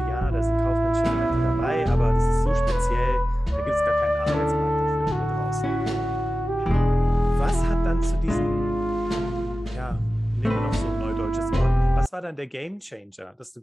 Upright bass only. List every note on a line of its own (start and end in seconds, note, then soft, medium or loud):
0.00 0.18 B1 medium
0.21 1.26 A1 medium
1.30 1.55 B1 soft
1.57 1.82 A#1 soft
1.86 3.42 E1 medium
3.46 5.03 D2 medium
5.07 6.63 A1 medium
6.67 8.24 E1 medium
8.28 9.87 G#1 medium
9.91 10.68 A1 medium
10.72 11.48 G1 medium
11.53 12.06 E1 medium